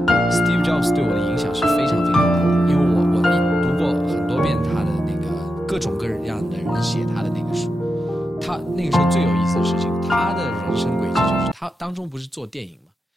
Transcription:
0.00 0.11 A2 soft
0.00 0.11 F3 soft
0.00 0.11 C4 soft
0.00 0.11 D4 medium
0.00 0.11 F4 soft
0.00 0.10 A4 medium
0.00 0.10 A5 medium
0.08 2.10 A#1 medium
0.08 1.58 F5 medium
0.08 1.61 F6 loud
0.33 0.73 F3 soft
0.59 0.99 D4 soft
0.84 1.25 F4 medium
1.09 1.51 C5 medium
1.36 1.77 A4 soft
1.62 2.05 D4 soft
1.62 2.11 E5 medium
1.62 2.14 E6 loud
1.90 2.31 F3 soft
2.14 2.57 F2 medium
2.14 3.19 D5 medium
2.14 3.23 D6 loud
2.43 2.85 F3 medium
2.69 3.12 D4 soft
2.96 3.40 F4 soft
3.24 3.69 C5 medium
3.24 4.35 F5 medium
3.24 4.39 F6 loud
3.51 3.97 A4 soft
3.79 4.26 D4 soft
4.09 4.38 F3 soft
4.37 6.62 D#2 medium
4.37 8.32 C#5 medium
4.37 8.35 C#6 medium
4.69 5.15 F3 soft
4.98 5.43 D#4 soft
5.28 5.72 F4 soft
5.57 6.00 A#4 soft
5.84 6.28 G4 soft
6.12 6.55 D#4 soft
6.39 6.83 F3 soft
6.66 7.10 A#2 soft
6.66 8.89 F5 soft
6.66 8.90 A#5 soft
6.72 8.92 D#6 soft
6.72 8.93 G6 soft
6.94 7.39 F3 soft
7.22 7.67 D#4 soft
7.50 7.95 F4 soft
7.80 8.25 A#4 soft
8.08 8.54 G4 soft
8.38 8.83 D#4 soft
8.66 8.94 F3 soft
8.93 9.50 F2 medium
8.93 10.07 C5 medium
8.93 10.07 F5 medium
8.93 10.07 A5 medium
8.93 10.11 C6 medium
9.54 10.62 F3 soft
9.54 10.62 A3 soft
9.54 10.62 C4 soft
9.54 10.62 G4 soft
10.10 11.12 F5 medium
10.10 11.12 A#5 medium
10.10 11.12 D6 medium
10.10 11.15 F6 medium
10.66 11.13 F3 soft
10.66 11.13 A3 soft
10.66 11.13 C4 soft
10.66 11.13 G4 soft
11.15 11.52 C2 soft
11.15 11.52 E5 medium
11.15 11.52 A5 medium
11.15 11.52 C6 medium
11.15 11.52 E6 medium

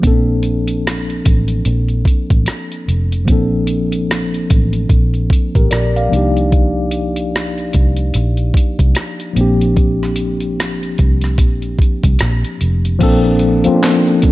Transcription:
0.00 1.21 A#1 medium
0.00 3.22 F3 medium
0.00 3.23 A#3 medium
0.00 3.24 C4 medium
0.00 kick medium
0.00 closed hi-hat soft
0.05 0.12 C#4 soft
0.05 3.26 A4 medium
0.12 3.28 D4 medium
0.43 closed hi-hat medium
0.67 closed hi-hat soft
0.87 cross-stick loud
0.87 closed hi-hat medium
1.10 closed hi-hat soft
1.25 1.63 A1 medium
1.25 kick medium
1.25 closed hi-hat medium
1.48 closed hi-hat soft
1.65 2.02 A#1 medium
1.65 closed hi-hat medium
1.88 closed hi-hat soft
2.05 kick medium
2.05 closed hi-hat soft
2.30 2.46 A1 medium
2.30 kick medium
2.30 closed hi-hat soft
2.46 cross-stick medium
2.46 closed hi-hat medium
2.72 closed hi-hat soft
2.88 3.29 F1 medium
2.88 closed hi-hat soft
3.12 closed hi-hat soft
3.25 4.46 A#1 medium
3.25 6.06 F3 medium
3.25 6.07 A#3 medium
3.25 6.08 C4 medium
3.25 kick medium
3.25 closed hi-hat medium
3.30 6.09 D4 medium
3.30 5.29 A4 medium
3.67 closed hi-hat medium
3.92 closed hi-hat soft
4.11 cross-stick medium
4.11 closed hi-hat medium
4.34 closed hi-hat soft
4.50 4.87 A1 medium
4.50 kick medium
4.50 closed hi-hat medium
4.73 closed hi-hat soft
4.89 5.27 A#1 medium
4.89 kick medium
4.89 closed hi-hat medium
5.14 closed hi-hat soft
5.30 kick medium
5.30 closed hi-hat medium
5.55 5.70 A1 medium
5.55 5.71 G4 soft
5.55 5.70 A#4 medium
5.55 kick medium
5.55 closed hi-hat soft
5.71 6.08 A#1 medium
5.71 5.95 A#4 soft
5.71 5.94 D5 medium
5.71 cross-stick medium
5.71 closed hi-hat medium
5.96 6.35 D5 soft
5.96 6.34 F5 medium
5.96 closed hi-hat soft
6.09 7.70 C2 medium
6.09 9.31 F3 medium
6.09 9.31 A#3 medium
6.09 9.32 D4 medium
6.13 9.33 D#4 medium
6.13 9.34 G4 medium
6.13 closed hi-hat soft
6.37 closed hi-hat soft
6.52 kick medium
6.52 closed hi-hat soft
6.91 closed hi-hat medium
7.16 closed hi-hat soft
7.36 cross-stick medium
7.36 closed hi-hat medium
7.58 closed hi-hat soft
7.73 8.11 C2 medium
7.73 kick medium
7.73 closed hi-hat medium
7.96 closed hi-hat soft
8.14 8.51 A#1 medium
8.14 closed hi-hat medium
8.37 closed hi-hat soft
8.54 kick medium
8.54 closed hi-hat medium
8.79 8.94 C2 medium
8.79 kick medium
8.79 closed hi-hat soft
8.95 cross-stick medium
8.95 closed hi-hat medium
9.20 closed hi-hat soft
9.33 10.94 A#1 medium
9.33 12.55 F3 medium
9.33 12.56 A#3 medium
9.33 12.57 C4 medium
9.33 closed hi-hat medium
9.39 12.58 D4 medium
9.39 12.59 G4 medium
9.61 closed hi-hat soft
9.77 kick medium
9.77 closed hi-hat soft
10.03 cross-stick soft
10.03 closed hi-hat soft
10.16 closed hi-hat medium
10.40 closed hi-hat soft
10.60 cross-stick loud
10.60 closed hi-hat medium
10.83 closed hi-hat soft
10.98 11.39 C2 medium
10.98 kick medium
10.98 closed hi-hat medium
11.21 cross-stick soft
11.21 closed hi-hat soft
11.38 11.76 A#1 medium
11.38 kick medium
11.38 closed hi-hat medium
11.62 closed hi-hat soft
11.79 kick medium
11.79 closed hi-hat medium
12.04 12.19 C2 medium
12.04 kick medium
12.04 closed hi-hat soft
12.19 12.42 A#1 medium
12.19 cross-stick medium
12.19 closed hi-hat medium
12.45 closed hi-hat soft
12.61 12.98 F1 medium
12.61 closed hi-hat medium
12.85 closed hi-hat soft
12.99 13.62 A#1 loud
12.99 13.60 F3 loud
12.99 13.60 A#3 loud
12.99 13.61 C4 loud
12.99 13.61 D4 medium
12.99 kick loud
12.99 closed hi-hat medium
12.99 crash medium
13.03 13.62 A4 loud
13.39 closed hi-hat medium
13.64 14.31 F3 medium
13.64 14.31 A#3 medium
13.64 14.31 C4 medium
13.64 13.72 C#4 medium
13.64 14.31 F4 medium
13.64 muted fingered electric bass stroke soft
13.64 closed hi-hat medium
13.74 14.31 D4 medium
13.83 snare loud
13.83 clap medium
13.83 closed hi-hat medium
14.07 closed hi-hat soft
14.22 kick loud
14.22 closed hi-hat medium

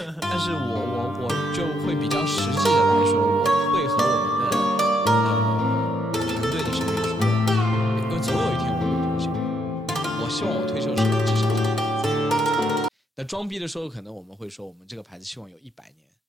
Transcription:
0.22 1.26 G2 medium
0.22 1.29 F4 medium
0.75 1.61 G3 soft
0.75 1.61 A#3 soft
0.75 1.62 D4 soft
1.29 2.33 D3 medium
1.29 2.10 G4 medium
1.83 2.69 G3 soft
1.83 2.69 A#3 soft
1.83 2.70 D4 soft
2.11 2.35 G4 medium
2.37 3.41 G2 medium
2.37 2.56 A4 medium
2.57 2.64 C#5 medium
2.65 3.41 A#4 medium
2.90 3.76 G3 soft
2.90 3.77 A#3 soft
2.90 3.77 D4 soft
3.44 4.48 D3 medium
3.44 3.99 C#5 medium
3.98 4.49 G3 soft
3.98 4.50 A#3 soft
3.98 4.51 D4 soft
3.98 4.48 D5 medium
4.51 4.94 G3 soft
4.51 4.94 A#3 soft
4.51 4.95 D4 medium
4.51 4.79 C#5 medium
4.79 5.06 D5 medium
5.05 6.09 A2 medium
5.05 6.14 A#4 medium
5.59 6.45 E3 soft
5.59 6.45 C4 medium
6.13 7.17 E2 medium
6.13 6.20 A4 medium
6.21 6.28 A4 medium
6.29 6.35 A4 medium
6.36 6.42 A4 soft
6.43 6.51 A4 medium
6.52 6.58 A4 soft
6.59 6.64 A4 medium
6.65 7.52 E3 soft
6.65 7.52 A3 soft
6.65 7.53 C4 medium
6.65 6.72 A4 soft
6.73 6.80 A4 medium
6.81 6.87 A4 medium
6.88 6.96 A4 medium
6.97 7.03 A4 medium
7.04 7.11 A4 medium
7.19 8.24 A2 medium
7.19 7.47 G4 medium
7.48 8.30 F4 medium
7.73 8.59 C3 soft
7.73 8.59 A3 soft
7.73 8.60 C4 medium
8.27 9.31 E2 medium
8.27 9.88 G4 medium
8.81 9.33 E3 soft
8.81 9.33 A3 soft
8.81 9.34 C4 soft
9.34 9.77 E3 soft
9.34 9.78 A3 soft
9.34 9.78 C4 soft
9.88 10.93 D3 medium
9.88 9.95 F4 medium
9.96 10.03 G4 medium
10.04 10.93 F4 medium
10.42 11.29 F#3 medium
10.42 11.28 A3 soft
10.42 11.28 D4 soft
10.97 12.01 A2 medium
10.97 11.04 G4 medium
11.05 11.11 G4 soft
11.12 11.18 G4 medium
11.19 11.26 G4 soft
11.28 11.35 G4 medium
11.36 11.41 G4 soft
11.43 11.49 G4 medium
11.50 12.36 A3 soft
11.50 12.36 D4 soft
11.50 12.36 F#4 soft
11.50 11.56 G4 soft
11.57 11.63 G4 medium
11.64 11.72 G4 medium
11.78 12.02 G4 medium
12.04 12.88 D3 medium
12.04 12.29 A4 medium
12.31 12.38 A#4 medium
12.39 12.45 A#4 medium
12.46 12.52 A#4 medium
12.54 12.60 A#4 medium
12.58 12.88 A3 soft
12.58 12.88 D4 soft
12.58 12.88 F#4 soft
12.62 12.68 A#4 medium
12.69 12.76 A#4 soft
12.77 12.83 A#4 medium
12.84 12.88 A#4 medium

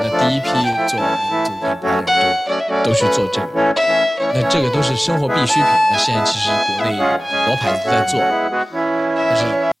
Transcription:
0.00 0.22 D5 medium
0.11 0.27 F3 medium
0.11 0.28 A3 medium
0.11 0.28 D4 medium
0.21 0.45 E5 medium
0.43 0.60 F3 medium
0.43 0.60 A3 medium
0.43 0.61 D4 medium
0.43 0.54 F5 medium
0.54 0.64 A5 medium
0.65 0.75 G5 medium
0.75 0.87 F3 medium
0.75 0.87 A3 medium
0.75 0.88 E4 medium
0.75 0.99 G5 medium
0.98 1.14 E3 medium
0.98 1.14 A3 medium
0.98 1.15 C#4 medium
0.98 1.62 A5 medium
1.30 1.46 E3 medium
1.30 1.46 A3 medium
1.30 1.47 E4 medium
1.61 1.72 E3 medium
1.61 1.73 A3 medium
1.61 1.73 C#4 medium
1.82 1.99 F#3 medium
1.82 1.99 A3 medium
1.82 2.00 C#4 medium
2.07 2.46 F#5 loud
2.14 2.31 F#3 medium
2.14 2.31 A3 medium
2.14 2.32 C#4 medium
2.47 2.58 F#3 medium
2.47 2.58 A3 medium
2.47 2.59 C#4 medium
2.47 2.61 D5 medium
2.60 2.71 E5 medium
2.68 2.85 F#3 medium
2.68 2.85 A3 medium
2.68 2.86 C#4 medium
2.68 2.87 D5 loud
2.88 3.00 C#5 medium
2.88 2.92 D5 soft
3.00 3.17 F#3 medium
3.00 3.17 A3 medium
3.00 3.17 C#4 medium
3.00 3.31 B4 medium
3.32 3.44 F#3 medium
3.32 3.44 A3 soft
3.32 3.44 C#4 medium
3.54 3.70 E3 medium
3.54 3.71 A3 medium
3.54 3.71 C#4 loud
3.76 4.16 E5 loud
3.87 4.03 E3 medium
3.87 4.03 A3 soft
3.87 4.04 C#4 medium
4.19 4.30 E3 medium
4.19 4.30 A3 medium
4.19 4.31 C#4 medium
4.19 4.31 C#5 medium
4.30 4.43 D5 medium
4.41 4.57 E3 medium
4.41 4.57 A3 medium
4.41 4.58 C#4 medium
4.41 4.65 C#5 loud
4.63 4.75 B4 medium
4.73 4.89 E3 medium
4.73 4.89 A3 soft
4.73 4.90 C#4 medium
4.73 5.05 A4 medium
5.06 5.16 E3 medium
5.06 5.17 A3 soft
5.06 5.17 C#4 medium
5.28 5.44 G#3 medium
5.28 5.44 B3 medium
5.28 5.44 E4 loud
5.48 5.95 A5 loud
5.58 5.75 G#3 soft
5.58 5.75 B3 soft
5.58 5.76 E4 medium
5.92 6.02 G#3 medium
5.92 6.03 B3 medium
5.92 6.03 E4 medium
5.92 6.05 G#5 loud
6.04 6.25 A5 loud
6.12 6.29 G#3 medium
6.12 6.30 B3 medium
6.12 6.30 E4 medium
6.36 6.82 G#5 loud
6.45 6.61 G#3 medium
6.45 6.62 B3 medium
6.45 6.62 E4 medium
6.78 6.89 G#3 soft
6.78 6.89 B3 soft
6.78 6.89 E4 medium
6.78 6.92 E5 medium
6.90 7.11 F#5 medium
6.98 7.15 G#3 medium
6.98 7.16 C#4 medium
6.98 7.16 F4 medium
7.22 7.68 G#5 loud
7.31 7.48 G#3 medium
7.31 7.48 C#4 soft
7.31 7.49 G#4 medium
7.63 7.75 G#3 medium
7.63 7.75 C#4 medium
7.63 7.75 F4 medium
7.63 7.89 E5 medium
7.85 8.02 A3 medium
7.85 8.02 C#4 medium
7.85 8.03 F#4 medium
7.85 8.52 F#5 medium
8.17 8.29 A3 medium
8.17 8.29 C#4 soft
8.17 8.30 F#4 medium
8.28 8.46 G#3 medium
8.28 8.47 B3 medium
8.28 8.47 E4 medium
8.50 8.62 G#3 medium
8.50 8.62 B3 medium
8.50 8.63 F#4 medium
8.72 9.72 E3 medium
8.72 9.72 C#4 medium
8.72 9.72 E4 medium
9.17 9.41 E5 medium
9.39 9.53 D5 medium
9.52 9.64 C#5 medium
9.62 9.72 E5 medium

